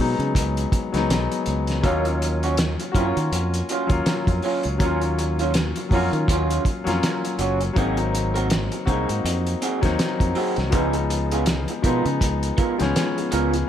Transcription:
Already playing: fingered electric bass B2, grand piano F#3 C4
0.00 grand piano G#3 B3 D#4
0.19 fingered electric bass C#3, closed hi-hat
0.35 fingered electric bass C#2, kick, closed hi-hat
0.57 closed hi-hat
0.72 kick, closed hi-hat
0.92 fingered electric bass C#2, grand piano F#3 G#3 B3 D#4, snare, closed hi-hat
1.09 fingered electric bass B1, snare, closed hi-hat
1.32 closed hi-hat
1.46 fingered electric bass C#2, closed hi-hat
1.67 snare, closed hi-hat
1.82 fingered electric bass D#2, grand piano F#3 A#3 C#4 F4, clean electric guitar F#3 C#4 F4, kick, closed hi-hat
2.05 muted clean electric guitar stroke, closed hi-hat
2.22 muted clean electric guitar stroke, closed hi-hat
2.43 clean electric guitar F#3 C#4 F#4, closed hi-hat
2.57 snare, closed hi-hat
2.80 muted clean electric guitar stroke, closed hi-hat
2.92 fingered electric bass F#2, clean electric guitar F#3, grand piano A#3 C#4 F4 F#4, kick, closed hi-hat
2.97 clean electric guitar C#4 F4
3.17 fingered electric bass D#3, muted clean electric guitar stroke, closed hi-hat
3.32 fingered electric bass F2, muted clean electric guitar stroke, closed hi-hat
3.54 closed hi-hat
3.69 clean electric guitar F#3 C#4 F4, closed hi-hat
3.87 fingered electric bass D#2, grand piano F#3 A#3 C#4 F4, kick, closed hi-hat
4.06 muted fingered electric bass stroke, muted clean electric guitar stroke, snare, closed hi-hat
4.27 fingered electric bass F2, muted clean electric guitar stroke, kick, closed hi-hat
4.42 clean electric guitar F#3 C#4 F4, open hi-hat
4.63 fingered electric bass C#2, muted clean electric guitar stroke, closed hi-hat
4.78 fingered electric bass D#2, grand piano F#3 A#3 C#4 F4, clean electric guitar F#3 C#4, kick, closed hi-hat
4.83 clean electric guitar F4
5.01 muted clean electric guitar stroke, closed hi-hat
5.19 muted clean electric guitar stroke, closed hi-hat
5.39 clean electric guitar F#3 C#4 F4, closed hi-hat
5.54 snare, closed hi-hat
5.76 muted clean electric guitar stroke, closed hi-hat
5.89 fingered electric bass F2, grand piano F#3 A#3 C#4, kick, open hi-hat
5.93 clean electric guitar F#3 C#4 F#4, grand piano F4
6.12 fingered electric bass D#3, muted clean electric guitar stroke, closed hi-hat
6.28 fingered electric bass D#2, clean electric guitar F#3 C#4 F4, kick, closed hi-hat
6.50 closed hi-hat
6.65 muted clean electric guitar stroke, kick, closed hi-hat
6.84 fingered electric bass F2, grand piano F#3 A#3 C#4 F4, muted clean electric guitar stroke, closed hi-hat
6.89 snare
7.03 snare, closed hi-hat
7.24 muted clean electric guitar stroke, closed hi-hat
7.39 fingered electric bass F#1, clean electric guitar F#3 C#4 F#4, closed hi-hat
7.61 muted clean electric guitar stroke, closed hi-hat
7.73 fingered electric bass G#1, grand piano F#3 A#3 C4 D#4, clean electric guitar C4 F#4, kick, closed hi-hat
7.78 clean electric guitar G#4
7.97 muted clean electric guitar stroke, closed hi-hat
8.13 muted clean electric guitar stroke, closed hi-hat
8.34 clean electric guitar C4 F#4 A#4, closed hi-hat
8.50 snare, closed hi-hat
8.72 muted clean electric guitar stroke, closed hi-hat
8.86 fingered electric bass C2, grand piano A#3 C4 D#4 F#4, clean electric guitar C4 F#4 G#4, kick, closed hi-hat
9.09 fingered electric bass G#2, muted clean electric guitar stroke, closed hi-hat
9.24 fingered electric bass F2, muted clean electric guitar stroke, closed hi-hat
9.47 closed hi-hat
9.62 clean electric guitar C4 F#4 G#4, closed hi-hat
9.81 fingered electric bass D#2, grand piano F#3 A#3 C4 D#4, kick, snare, closed hi-hat
9.98 muted clean electric guitar stroke, muted fingered electric bass stroke, snare, closed hi-hat
10.19 fingered electric bass F2, muted clean electric guitar stroke, kick, closed hi-hat
10.35 clean electric guitar C4 F#4 G#4, open hi-hat
10.56 fingered electric bass C2, muted clean electric guitar stroke, snare, closed hi-hat
10.70 fingered electric bass C#2, grand piano F3 G#3 B3 D#4, clean electric guitar B3 F4, kick, closed hi-hat
10.74 clean electric guitar G#4
10.93 muted clean electric guitar stroke, closed hi-hat
11.10 muted clean electric guitar stroke, closed hi-hat
11.31 clean electric guitar B3 F4 G#4, closed hi-hat
11.46 snare, closed hi-hat
11.68 muted clean electric guitar stroke, closed hi-hat
11.82 fingered electric bass B2, grand piano F3 G#3 B3 D#4, clean electric guitar B3 F4 A#4, kick, closed hi-hat
12.05 fingered electric bass C#3, muted clean electric guitar stroke, closed hi-hat
12.21 fingered electric bass C#2, muted clean electric guitar stroke, kick, closed hi-hat
12.43 closed hi-hat
12.57 clean electric guitar B3 F4 A#4, kick, closed hi-hat
12.78 fingered electric bass C#2, grand piano F3 G#3 B3 C#4, muted clean electric guitar stroke, snare, closed hi-hat
12.96 snare, closed hi-hat
13.16 muted clean electric guitar stroke, closed hi-hat
13.31 fingered electric bass C#2, clean electric guitar B3 F4 A#4, closed hi-hat
13.54 muted clean electric guitar stroke, closed hi-hat

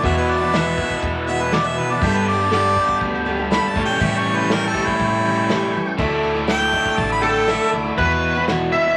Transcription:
0.02 steel-string acoustic guitar E2 B2 E3 B3 E4 F#4, upright bass E2, tonewheel organ B4 F#5 E6, harmonica E5, kick, open hi-hat
0.17 harmonica B4
0.29 harmonica D5, open hi-hat
0.41 steel-string acoustic guitar E3 B3 E4 F#4
0.53 steel-string acoustic guitar E2 B2 E3 B3 E4 F#4, harmonica E5, snare, open hi-hat
0.77 steel-string acoustic guitar E3 B3 E4 F#4, kick, open hi-hat
0.90 kick
1.02 upright bass E2, kick, open hi-hat
1.27 steel-string acoustic guitar E3 B3 E4 F#4, harmonica E5, open hi-hat
1.40 steel-string acoustic guitar E3 B3 E4 F#4, harmonica B4
1.51 steel-string acoustic guitar E2 B2 E3 B3 E4 F#4, harmonica D5, snare, open hi-hat
1.66 harmonica E5
1.76 steel-string acoustic guitar E3 B3 E4 F#4, harmonica B4, open hi-hat
1.90 steel-string acoustic guitar E3 B3 E4 F#4, harmonica D5
2.01 overdriven electric guitar G2 D3 G4, upright bass G2, steel-string acoustic guitar G3 B3 D4 A4, tonewheel organ A4 G5 B5, harmonica E5, kick, open hi-hat
2.16 harmonica B4
2.26 harmonica D5, open hi-hat
2.39 steel-string acoustic guitar B3 D4 A4
2.51 steel-string acoustic guitar G3 B3 D4 A4, harmonica D5, snare, open hi-hat
2.76 steel-string acoustic guitar G3 B3 D4 A4, kick, open hi-hat
2.89 kick
3.01 upright bass D2, kick, open hi-hat
3.15 snare
3.25 steel-string acoustic guitar G3 B3 D4 A4, open hi-hat
3.37 steel-string acoustic guitar B3 D4 A4
3.50 steel-string acoustic guitar G3 B3 D4 A4, harmonica B5, snare, open hi-hat
3.69 harmonica A5
3.74 overdriven electric guitar A2, upright bass A2, steel-string acoustic guitar E3 G3 C#4 G4, tonewheel organ A4 C#6, kick, open hi-hat
3.85 steel-string acoustic guitar G3 C#4 G4, harmonica G5
4.00 steel-string acoustic guitar A2 E3 G3 C#4 G4, upright bass A2, harmonica E5, open hi-hat
4.18 harmonica C#5
4.25 open hi-hat
4.36 steel-string acoustic guitar G3 C#4 G4, harmonica B4
4.50 steel-string acoustic guitar A2 E3 G3 C#4 G4, harmonica A#4, snare, open hi-hat
4.67 harmonica A4
4.74 steel-string acoustic guitar E3 G3 C#4 G4, kick, open hi-hat
4.85 steel-string acoustic guitar G3 C#4 G4, harmonica E4, kick
4.99 upright bass A2, kick, open hi-hat
5.24 steel-string acoustic guitar E3 G3 C#4 G4, open hi-hat
5.49 steel-string acoustic guitar A2 E3 G3 C#4 G4, snare, open hi-hat
5.73 steel-string acoustic guitar E3 G3 C#4 G4, open hi-hat
5.86 steel-string acoustic guitar G3 C#4 G4
5.98 upright bass D2, steel-string acoustic guitar D3 A3 D4 E4, tonewheel organ E5 D6, kick, open hi-hat
6.23 open hi-hat
6.35 steel-string acoustic guitar A3 D4 E4
6.47 steel-string acoustic guitar D3 A3 D4 E4, harmonica G5, snare, open hi-hat
6.72 steel-string acoustic guitar D3 A3 D4 E4, kick, open hi-hat
6.86 kick
6.97 upright bass A1, harmonica A5, kick, open hi-hat
7.12 harmonica B5
7.21 steel-string acoustic guitar D3 A3 D4 E4, lead electric guitar A4, harmonica G5, open hi-hat
7.47 steel-string acoustic guitar D3 A3 D4 E4, harmonica E5, snare, open hi-hat
7.72 upright bass D2, steel-string acoustic guitar D3 A3 D4 E4, open hi-hat
7.85 steel-string acoustic guitar A3 D4 E4
7.98 steel-string acoustic guitar E2 B2 E3 B3 E4 F#4, upright bass E2, lead electric guitar B4, kick, open hi-hat
8.23 open hi-hat
8.35 steel-string acoustic guitar E3 B3 E4 F#4
8.47 steel-string acoustic guitar E2 B2 E3 B3 E4 F#4, snare, open hi-hat
8.72 steel-string acoustic guitar E3 B3 E4, lead electric guitar E5, open hi-hat
8.85 steel-string acoustic guitar E3 B3 E4 F#4

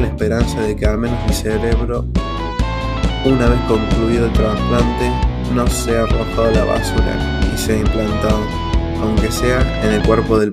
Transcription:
Already playing: fingered electric bass C#2
0.18 fingered electric bass E2, closed hi-hat
0.40 fingered electric bass D#2, distorted electric guitar C#4 E4 A4, kick, snare
0.62 fingered electric bass E1, closed hi-hat
0.84 fingered electric bass E1, kick
1.06 fingered electric bass E1, distorted electric guitar B3 E4 G#4, closed hi-hat
1.19 snare
1.28 fingered electric bass E1, kick, snare
1.50 fingered electric bass E1, distorted electric guitar B3 E4 G#4, closed hi-hat
1.72 fingered electric bass G#1, kick
1.94 fingered electric bass B1, closed hi-hat
2.15 fingered electric bass G#1, distorted electric guitar B3 E4 G#4, lead electric guitar C#5, kick, snare
2.37 lead electric guitar B4, closed hi-hat
2.59 fingered electric bass A1, distorted electric guitar C4 E4 A4, lead electric guitar C5, kick, crash
2.81 fingered electric bass A1, closed hi-hat
2.97 lead electric guitar E5
3.03 fingered electric bass A1, kick, snare
3.09 lead electric guitar F#5
3.25 fingered electric bass A1, distorted electric guitar E4 A4, closed hi-hat
3.29 distorted electric guitar C4, lead electric guitar E5
3.47 fingered electric bass A1, kick
3.69 fingered electric bass E1, closed hi-hat
3.75 lead electric guitar E5
3.91 fingered electric bass C2, kick, snare
4.12 fingered electric bass B1, distorted electric guitar F#3 B3 D#4 F#4, closed hi-hat
4.35 fingered electric bass B1, lead electric guitar D#5, kick
4.57 fingered electric bass B1, lead electric guitar C#5, closed hi-hat
4.79 fingered electric bass B1, distorted electric guitar F#3 B3 D#4 F#4, lead electric guitar A4, kick, snare
5.00 fingered electric bass B1, closed hi-hat
5.23 fingered electric bass B1, kick
5.44 closed hi-hat
5.66 fingered electric bass B1, kick, snare
5.71 lead electric guitar E5
5.88 fingered electric bass F1, lead electric guitar D#5, closed hi-hat
6.10 fingered electric bass F#1, distorted electric guitar F#3 A3 C#4 A4, lead electric guitar E5, kick
6.32 fingered electric bass F#1, closed hi-hat
6.45 lead electric guitar G#5
6.54 fingered electric bass F#1, lead electric guitar A5, kick, snare
6.75 fingered electric bass F#1, distorted electric guitar A3 C#4 A4, lead electric guitar F#5, closed hi-hat
6.80 distorted electric guitar F#3
6.98 fingered electric bass F#1, kick
7.20 fingered electric bass C#2, lead electric guitar F#5, closed hi-hat
7.42 fingered electric bass E1, kick, snare
7.64 fingered electric bass E1, closed hi-hat
7.86 fingered electric bass E1, distorted electric guitar E3 B3 E4, lead electric guitar E5, kick
7.90 distorted electric guitar G#4
8.08 fingered electric bass E1, lead electric guitar D#5, closed hi-hat
8.30 fingered electric bass E1, lead electric guitar B4, kick, snare
8.51 fingered electric bass E1, distorted electric guitar E4 G#4, closed hi-hat
8.55 distorted electric guitar E3 B3
8.73 fingered electric bass E1, kick
8.95 closed hi-hat
9.17 fingered electric bass E1, lead electric guitar E5, kick, snare
9.37 fingered electric bass G#1, lead electric guitar D#5, closed hi-hat
9.59 fingered electric bass A1, distorted electric guitar E3, lead electric guitar E5, kick
9.64 distorted electric guitar C4 E4
9.82 fingered electric bass A1, closed hi-hat
9.90 lead electric guitar F#5
10.01 fingered electric bass A1, lead electric guitar G#5, kick, snare
10.26 fingered electric bass A1, distorted electric guitar C4 E4, closed hi-hat
10.30 distorted electric guitar E3

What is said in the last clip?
la esperanza de que al menos mi cerebro, una vez concluido el trasplante, no sea arrojado a la basura y sea implantado aunque sea en el cuerpo del